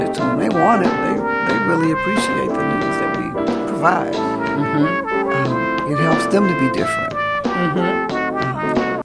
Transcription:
0.00 0.15 B1 medium
0.00 0.10 G4 loud
0.16 0.84 A#1 loud
0.16 0.49 A3 medium
0.16 0.50 C4 medium
0.16 0.50 D4 medium
0.16 0.34 F4 medium
0.16 0.51 E5 medium
0.16 kick medium
0.16 closed hi-hat medium
0.51 0.86 G4 medium
0.51 kick loud
0.51 closed hi-hat medium
0.51 shaker medium
0.71 1.51 A#3 medium
0.71 1.51 C4 medium
0.71 1.52 D4 medium
0.71 1.52 G4 medium
0.84 1.36 D2 medium
0.84 1.20 A4 medium
0.84 snare loud
0.84 closed hi-hat medium
1.16 1.80 A#4 loud
1.16 shaker medium
1.49 2.13 C2 loud
1.49 kick medium
1.49 closed hi-hat medium
1.79 1.86 B4 medium
1.79 shaker medium
1.83 2.52 C5 loud
1.83 kick medium
2.15 2.78 F1 loud
2.15 snare loud
2.15 closed hi-hat medium
2.47 2.72 A3 medium
2.47 2.73 C4 medium
2.47 2.74 D4 medium
2.47 2.74 E4 medium
2.47 3.49 G4 medium
2.47 shaker medium
2.80 3.47 E1 loud
2.80 3.13 G3 medium
2.80 3.13 A#3 medium
2.80 3.14 D4 medium
2.80 3.14 E4 medium
2.80 kick loud
2.80 closed hi-hat medium
3.14 kick medium
3.14 shaker medium
3.34 4.11 G3 medium
3.34 4.13 A#3 medium
3.34 4.14 D4 medium
3.34 4.14 E4 loud
3.47 3.99 G1 medium
3.47 snare loud
3.47 closed hi-hat medium
3.80 shaker medium
4.03 muted upright bass stroke soft
4.12 4.77 A1 loud
4.12 4.96 G3 medium
4.12 4.97 A3 medium
4.12 4.23 C4 medium
4.12 4.98 E4 medium
4.12 closed hi-hat medium
4.16 4.36 A4 medium
4.21 5.00 C#4 medium
4.38 4.61 A#4 medium
4.46 kick medium
4.46 closed hi-hat soft
4.46 shaker soft
4.59 4.83 A4 medium
4.81 5.05 C#5 medium
5.04 5.27 A4 medium
5.11 5.36 G3 medium
5.11 5.37 A3 medium
5.11 5.38 C#4 medium
5.11 5.38 G4 medium
5.26 5.49 C#5 medium
5.44 6.08 D2 loud
5.44 5.77 F3 medium
5.44 5.77 A3 medium
5.44 5.78 C4 medium
5.44 5.78 E4 medium
5.44 5.92 C5 loud
5.44 kick medium
5.44 closed hi-hat medium
5.78 kick loud
5.78 shaker medium
5.91 6.36 D5 loud
5.98 6.78 F3 medium
5.98 6.79 A3 medium
5.98 6.79 C4 medium
5.98 6.80 E4 medium
6.11 6.64 C2 medium
6.11 snare loud
6.11 closed hi-hat medium
6.35 6.78 C5 loud
6.44 shaker medium
6.67 muted upright bass stroke soft
6.77 7.41 A1 medium
6.77 7.13 E5 loud
6.77 kick medium
6.77 closed hi-hat medium
7.10 7.46 D5 loud
7.10 kick medium
7.10 shaker medium
7.44 8.07 D#2 medium
7.44 7.79 G4 loud
7.44 snare loud
7.44 closed hi-hat medium
7.74 8.00 F3 medium
7.74 8.01 A3 medium
7.74 8.01 C4 medium
7.74 8.02 G4 medium
7.74 8.13 A4 loud
7.74 shaker medium
8.08 8.72 D2 loud
8.08 8.40 F#3 medium
8.08 8.41 A3 medium
8.08 8.41 C4 medium
8.08 8.42 D#4 medium
8.08 8.34 F#4 loud
8.08 kick medium
8.08 closed hi-hat medium
8.32 8.56 G4 medium
8.42 kick loud
8.42 shaker medium
8.55 8.77 D#4 medium
8.62 9.02 F#3 medium
8.62 9.02 A3 medium
8.62 9.02 C4 medium
8.62 9.02 D#4 medium
8.75 9.02 C2 loud
8.75 9.00 F#4 medium
8.75 snare loud
8.75 closed hi-hat medium
8.99 9.02 D4 medium

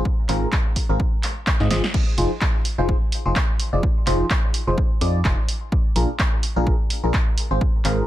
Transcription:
0.05 kick loud
0.29 0.46 G#1 loud
0.29 0.48 G#2 medium
0.29 0.48 C4 medium
0.29 0.48 F4 medium
0.29 0.48 G#4 medium
0.29 0.48 A#4 loud
0.29 clap medium
0.29 open hi-hat loud
0.52 kick loud
0.52 clap loud
0.76 kick medium
0.76 open hi-hat loud
0.89 0.97 G#1 loud
0.89 0.99 G#2 medium
0.89 0.99 C4 medium
0.89 0.99 F4 medium
0.89 0.99 G#4 medium
0.89 0.99 A#4 loud
1.00 kick loud
1.23 clap medium
1.23 open hi-hat loud
1.47 kick loud
1.47 clap loud
1.60 1.69 G#2 medium
1.60 1.69 G#2 loud
1.60 1.69 C4 medium
1.60 1.69 F4 medium
1.60 1.69 G#4 medium
1.60 1.69 D#5 loud
1.60 snare medium
1.71 1.81 G#1 loud
1.71 1.83 F3 medium
1.71 1.83 C4 medium
1.71 1.83 F4 medium
1.71 1.83 G#4 medium
1.71 1.83 D#5 medium
1.71 snare medium
1.71 open hi-hat loud
1.84 snare medium
1.94 kick loud
1.94 crash medium
2.18 2.28 F1 loud
2.18 2.31 F3 medium
2.18 2.31 D#4 medium
2.18 2.31 F4 medium
2.18 2.31 G#4 medium
2.18 2.31 C5 loud
2.18 open hi-hat loud
2.41 kick loud
2.41 clap loud
2.65 open hi-hat loud
2.78 2.93 F1 loud
2.78 2.96 F3 medium
2.78 2.96 D#4 medium
2.78 2.96 F4 medium
2.78 2.96 G#4 medium
2.78 2.96 C5 loud
2.89 kick loud
3.12 open hi-hat loud
3.26 3.34 F1 loud
3.26 3.36 F3 medium
3.26 3.36 D#4 medium
3.26 3.36 F4 medium
3.26 3.36 G#4 medium
3.26 3.36 C5 medium
3.36 kick loud
3.36 clap loud
3.60 open hi-hat loud
3.73 3.81 F1 loud
3.73 3.83 F3 medium
3.73 3.83 D#4 medium
3.73 3.83 F4 medium
3.73 3.83 G#4 medium
3.73 3.83 D5 medium
3.83 kick loud
4.07 4.24 F1 loud
4.07 4.26 F3 medium
4.07 4.26 D#4 medium
4.07 4.26 F4 medium
4.07 4.26 G#4 medium
4.07 4.26 C5 loud
4.07 clap medium
4.07 open hi-hat loud
4.30 kick loud
4.30 clap loud
4.54 open hi-hat loud
4.67 4.75 F1 loud
4.67 4.77 F3 medium
4.67 4.77 D#4 medium
4.67 4.77 F4 medium
4.67 4.77 G#4 medium
4.67 4.77 C5 medium
4.78 kick loud
5.01 5.23 F2 loud
5.01 5.20 F3 medium
5.01 5.20 D#4 medium
5.01 5.20 F4 medium
5.01 5.20 G#4 medium
5.01 5.20 D5 loud
5.01 open hi-hat loud
5.25 5.35 F1 loud
5.25 5.38 D#4 medium
5.25 5.38 F4 medium
5.25 5.38 G#4 medium
5.25 5.38 C5 medium
5.25 kick loud
5.25 clap loud
5.49 open hi-hat loud
5.72 kick loud
5.96 6.06 A#1 loud
5.96 6.09 A#2 medium
5.96 6.09 D4 medium
5.96 6.09 F4 medium
5.96 6.09 G#4 medium
5.96 6.09 A#4 loud
5.96 open hi-hat loud
6.19 kick loud
6.19 clap loud
6.43 open hi-hat loud
6.56 6.71 A#1 loud
6.56 6.74 A#2 medium
6.56 6.74 D4 medium
6.56 6.74 F4 medium
6.56 6.74 G#4 medium
6.56 6.74 A#4 loud
6.67 kick loud
6.90 open hi-hat loud
7.04 7.12 A#1 loud
7.04 7.14 A#2 medium
7.04 7.14 D4 medium
7.04 7.14 F4 medium
7.04 7.14 G#4 medium
7.04 7.14 A#4 medium
7.14 kick loud
7.14 clap loud
7.38 open hi-hat loud
7.51 7.59 G#1 loud
7.51 7.61 G#2 medium
7.51 7.61 C4 medium
7.51 7.61 F4 medium
7.51 7.61 G#4 medium
7.51 7.61 C5 medium
7.61 kick loud
7.85 8.02 G#1 loud
7.85 8.04 G#2 loud
7.85 8.04 C4 medium
7.85 8.04 F4 medium
7.85 8.04 G#4 medium
7.85 8.04 A#4 loud
7.85 clap medium
7.85 open hi-hat loud

